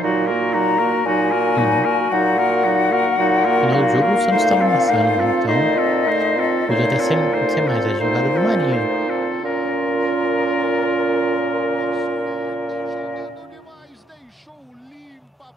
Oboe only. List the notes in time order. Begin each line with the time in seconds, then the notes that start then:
0.04 F#4
0.27 A#4
0.54 F#4
0.79 A#4
1.06 F#4
1.31 A#4
1.58 F#4
1.85 A#4
2.10 F#4
2.38 A#4
2.64 F#4
2.92 A#4
3.18 F#4
3.45 A#4
3.73 F#4
4.02 A#4
4.31 C5
4.61 A4
4.90 C5
5.20 A4
5.48 C5
5.78 A4
6.08 C5
6.39 A4
6.70 C5
7.00 A4
7.34 C5
7.68 A4
8.00 C5
8.37 A4
8.73 C5
9.10 A4
9.45 A#4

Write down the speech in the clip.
Uhum. Final do jogo o Santos tava amassando, mano. Então. Podia até ser, ser mais. A jogada do Marinho,